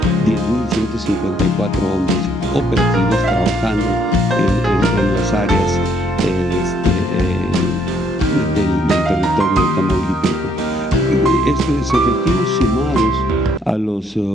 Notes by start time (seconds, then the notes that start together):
Already playing: C5 D#5
0.02 C#2 C#3 F3 G#3 D#4 F4 G#5, kick, open hi-hat
0.37 C#3 F3 G#3 D#4 F4, open hi-hat
0.71 C#3 F3, snare, open hi-hat
1.06 C#3 F3 G#3, open hi-hat
1.39 C#3 F3 G#3 D#4 F4, kick, open hi-hat
1.73 C#2 C#3 F3 G#3 D#4 F4, kick, open hi-hat
2.07 C#3 F3 G#3 D#4 F4, snare, open hi-hat
2.24 C#2
2.41 C2 C#3 F3 G#3 D#4 F4, open hi-hat
2.59 A#1
2.75 A#1 A#2 D3 F3 A#3 D4 F4 G#4 D5 A#5, kick, open hi-hat
2.94 A#4
3.10 A#2 D3 A#3 D4 F4 C5, open hi-hat
3.23 E5
3.28 F5
3.43 A#2 D3, snare, open hi-hat
3.78 A#2 D3 A#3 D4 F4, open hi-hat
4.12 A#2 D3 F3 A#3 D4 F4, kick, open hi-hat
4.31 C5
4.47 A#1 A#2 D3 A#3 D4 F4, kick, open hi-hat
4.64 G#4
4.80 A#2 D3 F3 A#3 D4 F4 A#4, snare, open hi-hat
4.97 C5
5.14 A#2 D3 A#3, snare, open hi-hat
5.47 F1 F2 C3 F3 A3 C4 F4 A4 C5 A5, kick, open hi-hat
5.83 F2 C3 F3 A3 C4 F4, open hi-hat
6.17 F2 C3, snare, open hi-hat
6.50 F2 C3 F3 A3 C4 F4, open hi-hat
6.83 F2 C3 F3 A3 C4 F4, kick, open hi-hat
7.18 F1 F2 C3 F3 A3 C4 F4, kick, open hi-hat
7.52 F2 C3 F3 A3 C4 F4, snare, open hi-hat
7.87 F2 C3 F3, open hi-hat
8.19 D#2 D#3 A#3 D#4 G4 A#4 G5, kick, open hi-hat
8.55 D#3 A#3 D#4 G4, open hi-hat
8.89 D#3 A#3 D#5, snare, open hi-hat
9.06 F5
9.23 D#3 A#3 D#4 A#5, open hi-hat
9.40 C6
9.56 D#3 A#3 D#4 G4 C6 D#6, kick, open hi-hat
9.90 D#2 D#3 A#3 D#4 G4, kick, open hi-hat
10.24 D#3 A#3 D#4 G4, snare, open hi-hat
10.57 D#3 A#3 D#4 G4, open hi-hat
10.91 C2 C3 E3 G3 C4 E4 G4 C5, kick, open hi-hat
11.25 C3 E3 C4 E4 G4 C6, open hi-hat
11.59 C3 E3, snare, open hi-hat
11.90 G4 C#6, open hi-hat
11.94 C3 E3 G3 C4 E4 D6
12.27 C3 E3 G3 C4 E4 G4, kick, open hi-hat
12.61 C2 C3 E3 C4 E4 G4, kick, open hi-hat
12.93 C3 E3 G3 C4 E4 G4 C6, snare
13.29 C3 E3 G3, mid tom
13.46 floor tom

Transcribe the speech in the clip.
10.154 hombres operativos trabajando en, las áreas eh, este, eh, del, territorio tamaulipeco. Estos efectivos sumados a los